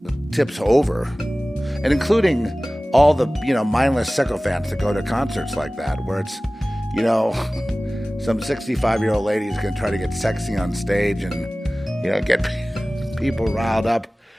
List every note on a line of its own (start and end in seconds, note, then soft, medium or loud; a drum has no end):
0.00 1.13 F3 medium
0.00 1.14 G#3 medium
0.00 1.14 A#3 medium
0.00 1.15 C#4 medium
0.00 1.15 F4 medium
0.08 0.26 C#2 medium
0.08 kick medium
0.08 cross-stick soft
0.08 closed hi-hat medium
0.30 0.44 A#2 medium
0.30 closed hi-hat soft
0.47 closed hi-hat medium
0.66 kick medium
0.66 closed hi-hat soft
0.83 1.13 A#1 medium
0.83 kick medium
0.83 closed hi-hat medium
1.05 closed hi-hat soft
1.18 1.49 A#1 medium
1.18 1.91 G#3 soft
1.18 1.89 A#3 soft
1.18 1.90 D4 medium
1.18 1.26 F4 soft
1.18 1.75 D5 medium
1.18 cross-stick medium
1.18 closed hi-hat medium
1.26 1.92 F#4 medium
1.39 closed hi-hat soft
1.55 1.85 C#2 medium
1.55 closed hi-hat medium
1.75 1.92 C#5 medium
1.75 closed hi-hat soft
1.89 2.78 D#2 medium
1.89 4.75 F#3 medium
1.89 4.75 A#3 medium
1.89 4.76 C#4 medium
1.89 4.76 D#4 medium
1.89 4.77 F#4 medium
1.89 2.28 D#5 medium
1.89 kick medium
1.89 closed hi-hat medium
2.11 closed hi-hat soft
2.27 2.58 F5 medium
2.27 closed hi-hat medium
2.48 closed hi-hat soft
2.58 2.63 D#5 medium
2.63 3.01 C#5 medium
2.63 cross-stick loud
2.63 closed hi-hat medium
2.83 closed hi-hat soft
2.97 3.15 F2 medium
2.97 kick medium
2.97 closed hi-hat medium
3.01 3.37 F5 medium
3.19 3.33 D#3 medium
3.19 closed hi-hat soft
3.35 4.10 F#5 medium
3.35 kick medium
3.35 closed hi-hat medium
3.54 closed hi-hat soft
3.72 4.02 D#2 medium
3.72 closed hi-hat medium
3.93 closed hi-hat soft
4.08 4.65 D#5 medium
4.08 cross-stick medium
4.08 closed hi-hat medium
4.26 kick medium
4.26 closed hi-hat soft
4.45 4.75 F#1 medium
4.45 closed hi-hat medium
4.64 4.79 C#5 medium
4.64 cross-stick soft
4.64 closed hi-hat soft
4.78 5.67 G#1 medium
4.78 7.64 G#3 medium
4.78 7.65 A#3 medium
4.78 7.65 B3 medium
4.78 7.65 D#4 medium
4.78 7.66 F#4 medium
4.78 5.28 F5 medium
4.78 kick loud
4.78 closed hi-hat medium
5.00 closed hi-hat soft
5.15 closed hi-hat medium
5.29 5.36 F5 medium
5.37 5.90 F#5 medium
5.37 closed hi-hat medium
5.53 cross-stick medium
5.53 closed hi-hat medium
5.73 closed hi-hat soft
5.86 6.04 B1 medium
5.86 6.57 G#5 medium
5.86 kick medium
5.86 closed hi-hat medium
6.08 6.22 G#2 medium
6.08 closed hi-hat soft
6.25 closed hi-hat medium
6.43 kick medium
6.43 closed hi-hat soft
6.61 6.92 G#1 medium
6.61 6.98 G#5 medium
6.61 kick medium
6.61 closed hi-hat medium
6.83 closed hi-hat soft
6.98 7.49 D#5 medium
6.98 cross-stick medium
6.98 closed hi-hat medium
7.17 closed hi-hat soft
7.33 7.63 B1 medium
7.33 closed hi-hat medium
7.53 8.44 C#5 medium
7.53 closed hi-hat soft
7.67 8.56 G#1 medium
7.67 9.81 G#3 medium
7.67 9.81 A#3 medium
7.67 9.82 B3 medium
7.67 9.82 D#4 medium
7.67 kick loud
7.67 closed hi-hat medium
7.71 9.83 F#4 medium
7.89 closed hi-hat soft
8.04 closed hi-hat medium
8.26 closed hi-hat soft
8.42 8.58 F5 medium
8.42 cross-stick loud
8.42 closed hi-hat medium
8.62 closed hi-hat soft
8.75 8.93 B1 medium
8.75 8.87 F#5 medium
8.75 kick medium
8.75 closed hi-hat medium
8.96 9.11 G#2 medium
8.96 9.51 G#5 medium
8.96 closed hi-hat soft
9.14 kick medium
9.14 closed hi-hat medium
9.33 closed hi-hat soft
9.50 9.81 G#1 medium
9.50 10.24 F#5 medium
9.50 closed hi-hat medium
9.72 closed hi-hat soft
9.85 10.17 F1 medium
9.85 10.55 F3 medium
9.85 10.58 A3 medium
9.85 10.58 C4 soft
9.85 10.58 D#4 soft
9.85 10.58 F#4 medium
9.85 cross-stick medium
9.85 closed hi-hat medium
10.04 kick medium
10.04 closed hi-hat soft
10.23 10.53 A1 medium
10.23 11.34 F5 medium
10.23 closed hi-hat medium
10.43 closed hi-hat soft
10.57 11.46 A#1 medium
10.57 12.70 F3 medium
10.57 12.71 G#3 medium
10.57 12.71 A#3 medium
10.57 12.71 C#4 medium
10.57 10.66 D#4 medium
10.57 kick loud
10.57 closed hi-hat medium
10.67 12.75 F4 medium
10.78 closed hi-hat soft
10.94 closed hi-hat medium
11.15 closed hi-hat soft
11.31 11.88 C#5 medium
11.31 cross-stick loud
11.31 closed hi-hat medium
11.51 closed hi-hat soft
11.65 11.82 C#2 medium
11.65 kick medium
11.65 closed hi-hat medium
11.87 12.01 A#2 medium
11.87 12.78 D#5 medium
11.87 closed hi-hat soft
12.04 closed hi-hat medium
12.22 kick medium
12.22 closed hi-hat soft
12.39 12.70 A#1 medium
12.39 kick medium
12.39 closed hi-hat medium
12.61 closed hi-hat soft
12.74 13.06 A#1 medium
12.74 13.47 C#3 medium
12.74 13.44 G#3 medium
12.74 13.46 A#3 soft
12.74 13.47 F#4 medium
12.74 13.32 D5 medium
12.74 cross-stick medium
12.74 closed hi-hat medium
12.80 13.50 D3 medium
12.95 closed hi-hat soft
13.12 13.42 E1 medium
13.12 closed hi-hat medium
13.30 13.46 C#5 medium
13.30 closed hi-hat soft
13.45 13.90 F#1 medium
13.45 13.90 F#3 medium
13.45 13.90 G#3 medium
13.45 13.90 A#3 medium
13.45 13.90 C#4 medium
13.45 13.90 F#4 medium
13.45 13.90 C#5 medium
13.45 kick loud
13.45 closed hi-hat medium
13.67 closed hi-hat soft
13.82 closed hi-hat medium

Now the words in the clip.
tips over, and including all the you know mindless sycophants that go to concerts like that, where it's you know, some 65 year old lady is going to try to get sexy on stage and, you know, get people riled up